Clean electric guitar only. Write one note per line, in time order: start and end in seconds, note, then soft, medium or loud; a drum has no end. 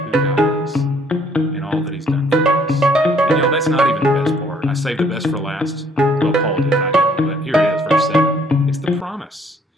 0.14 0.35 C#3 medium
0.39 0.59 D#3 medium
0.75 0.96 C#3 medium
1.11 1.32 F3 medium
1.36 1.56 D#3 medium
1.73 1.93 D#3 medium
2.08 2.29 C#3 medium
2.33 2.53 D#3 medium
2.69 2.90 C#3 medium
3.05 3.26 F3 medium
3.30 3.50 D#3 medium
3.66 3.87 D#3 medium
4.02 4.23 C#3 medium
4.26 4.47 D#3 medium
4.63 4.84 C#3 medium
4.99 5.20 F3 medium
5.25 5.45 D#3 medium
5.61 5.82 D#3 medium
5.98 6.18 C#3 medium
6.22 6.42 D#3 medium
6.58 6.79 C#3 medium
6.95 muted clean electric guitar stroke medium
7.19 7.39 D#3 medium
7.55 7.75 D#3 medium
7.91 8.11 D#3 medium
8.15 8.35 D#3 medium
8.51 8.72 C#3 medium
8.88 9.00 F3 medium